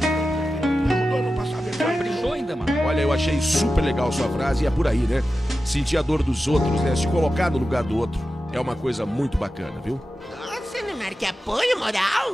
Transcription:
Already playing: D#2 F#3 C#4 G#4 F5
0.01 D#4, snare, hi-hat pedal
0.56 D#4 A#4
0.63 C#4
0.85 A#2, brush sweep
0.90 F#4
1.72 snare, hi-hat pedal
1.80 F4
2.61 D#2, brush sweep
2.68 D#4
3.53 F#3 C#4 F4 G#4, snare, hi-hat pedal
4.17 D#4 F#4 A#4, snare
4.48 A#1, brush sweep
5.50 snare, hi-hat pedal
6.18 D2
6.49 D#2 D#3
6.53 D#2 F#3 C#4, kick, ride
6.59 F4 G#4
7.27 cymbal swell

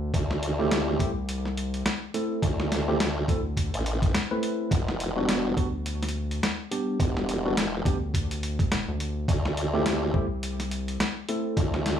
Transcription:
Already playing: D2
0.14 D2, kick, closed hi-hat
0.31 snare
0.43 closed hi-hat
0.59 A3 C4 E4 G4
0.71 snare, closed hi-hat
0.99 C2 A3 C4 E4 G4, kick, closed hi-hat
1.29 closed hi-hat
1.45 snare
1.57 closed hi-hat
1.74 closed hi-hat
1.86 snare, closed hi-hat
2.14 A3 C4 E4 A4, closed hi-hat
2.42 D2, kick, closed hi-hat
2.60 snare
2.72 snare, closed hi-hat
2.88 A3 C4 E4 G4
3.00 snare, closed hi-hat
3.28 D2 A3 C4 E4 A4, kick, closed hi-hat
3.57 kick, closed hi-hat
3.74 A1, closed hi-hat
3.86 closed hi-hat
4.02 kick, closed hi-hat
4.14 snare, closed hi-hat
4.31 A3 C4 E4 B4
4.43 closed hi-hat
4.71 E1, kick, closed hi-hat
4.88 snare
5.00 closed hi-hat
5.17 G3 B3 D4 F#4
5.29 snare, closed hi-hat
5.57 D2 G3 B3 D4 F#4, kick, closed hi-hat
5.86 closed hi-hat
6.03 snare, closed hi-hat
6.09 closed hi-hat
6.31 closed hi-hat
6.43 snare, closed hi-hat
6.71 G3 B3 D4 G4, closed hi-hat
7.00 E1, kick, closed hi-hat
7.17 snare
7.29 closed hi-hat
7.45 G3 B3 D4 F#4
7.57 snare, closed hi-hat
7.85 D2 G3 B3 D4 G4, kick, closed hi-hat
8.14 kick, closed hi-hat
8.31 closed hi-hat
8.43 closed hi-hat
8.59 kick, closed hi-hat
8.71 E1, snare, closed hi-hat
8.88 D2
9.00 closed hi-hat
9.28 D2, kick, closed hi-hat
9.45 snare
9.57 closed hi-hat
9.74 A3 C4 E4 G4
9.86 snare, closed hi-hat
10.14 C2 A3 C4 E4 G4, kick
10.43 closed hi-hat
10.60 snare, closed hi-hat
10.71 closed hi-hat
10.88 closed hi-hat
11.00 snare, closed hi-hat
11.29 A3 C4 E4 A4, closed hi-hat
11.57 D2, kick, closed hi-hat
11.74 snare
11.86 snare, closed hi-hat

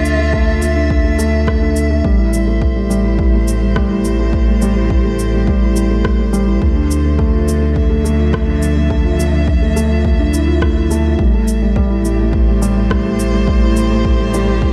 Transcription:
Already playing: D2 D3 A3 D4 F4 E5
0.05 shaker
0.18 A3
0.33 A3, kick
0.47 F4
0.62 A3, shaker
0.76 D4
0.90 kick
1.04 A3
1.18 A3, shaker
1.33 F4
1.47 A3, kick, cross-stick
1.62 D4
1.76 shaker
1.90 A3
2.04 A1 A2 G3, kick
2.19 E4
2.31 G3 C5, shaker
2.47 A3
2.62 kick
2.76 G3 G4
2.90 G3, shaker
3.04 E4
3.19 G3, kick
3.33 A3
3.48 shaker
3.62 G3
3.76 G3, kick, cross-stick
3.90 E4
4.05 G3, shaker
4.19 A3
4.33 kick
4.48 G3
4.62 G3, shaker
4.76 E4
4.90 G3, kick
5.05 A3
5.19 shaker
5.34 G3
5.47 G3, kick
5.62 E4
5.76 G3, shaker
5.90 A3
6.05 kick, cross-stick
6.19 G3
6.33 G3, shaker
6.47 E4
6.62 D2 D3 A3, kick
6.76 D4
6.80 F3
6.91 shaker
7.04 A3
7.18 A3, kick
7.33 F4
7.48 A3, shaker
7.61 D4
7.76 E5, kick
7.90 A3
8.04 A3, shaker
8.19 F4
8.33 A3, kick, cross-stick
8.47 D4
8.62 shaker
8.76 A3
8.90 A3, kick
9.04 F4
9.19 A3, shaker
9.33 D4
9.48 kick
9.62 A3
9.76 A3, shaker
9.91 F4
10.05 A3, kick
10.19 D4
10.33 E4, shaker
10.47 F4
10.62 A3, kick, cross-stick
10.77 E4
10.91 A3, shaker
11.05 F4
11.19 A1 A2 G3, kick
11.30 A3
11.48 shaker
11.62 G3
11.76 G3, kick
11.90 E4
11.98 G4
12.05 G3, shaker
12.20 A3
12.28 C5
12.33 kick
12.48 G3
12.62 G3, shaker
12.76 E4
12.90 G3, kick, cross-stick
13.06 A3
13.19 shaker
13.34 G3
13.48 G3, kick
13.63 E4
13.77 G3, shaker
13.91 A3
14.05 kick
14.20 G3
14.34 G3, shaker
14.48 E4
14.62 G3, kick

